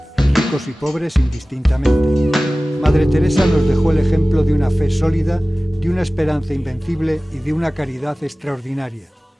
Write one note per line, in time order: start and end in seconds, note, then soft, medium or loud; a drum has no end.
0.00 2.32 F#5 medium
0.18 0.33 C#2 medium
0.18 kick medium
0.18 snare soft
0.36 snare loud
0.36 clap medium
0.36 closed hi-hat medium
0.86 closed hi-hat medium
1.16 kick medium
1.32 closed hi-hat medium
1.65 muted fingered electric bass stroke soft
1.65 kick medium
1.84 2.25 D2 medium
1.84 2.75 D3 medium
1.84 2.75 D4 medium
1.84 2.75 F#4 medium
1.84 2.75 B4 medium
1.84 kick medium
1.84 closed hi-hat medium
2.16 closed hi-hat soft
2.34 snare medium
2.34 clap medium
2.34 closed hi-hat medium
2.86 3.27 F1 medium
2.86 3.32 D3 medium
2.86 3.33 D4 medium
2.86 3.33 F#4 medium
2.86 3.33 G#4 medium
2.86 kick medium
2.86 closed hi-hat medium
3.36 7.87 F#1 medium
3.36 7.84 F#3 medium
3.36 7.86 E4 medium
3.36 snare medium
3.36 floor tom medium
3.36 open hi-hat medium
3.40 7.88 G#4 medium
3.40 7.90 A4 medium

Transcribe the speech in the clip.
ricos y pobres indistintamente. Madre Teresa nos dejó el ejemplo de una fe sólida, de una esperanza invencible y de una caridad extraordinaria.